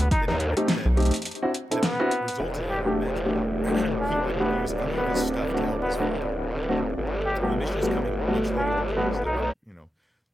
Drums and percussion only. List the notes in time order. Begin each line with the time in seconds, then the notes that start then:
0.11 kick, closed hi-hat
0.28 snare
0.40 closed hi-hat
0.57 cross-stick, closed hi-hat
0.68 snare, closed hi-hat
0.97 closed hi-hat
1.00 closed hi-hat
1.02 closed hi-hat
1.05 closed hi-hat
1.11 closed hi-hat
1.14 closed hi-hat
1.16 closed hi-hat
1.22 closed hi-hat
1.25 closed hi-hat
1.31 closed hi-hat
1.35 closed hi-hat
1.54 closed hi-hat
1.72 closed hi-hat
1.83 snare, closed hi-hat
2.00 cross-stick
2.11 closed hi-hat
2.28 closed hi-hat